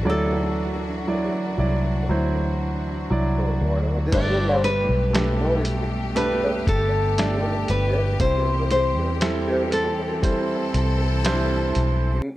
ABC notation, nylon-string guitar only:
X:1
M:4/4
L:1/8
Q:1/4=59
K:G
V:1 name="Nylon-string guitar"
A6 z2 | d B3 B A2 B | c c2 A4 z |]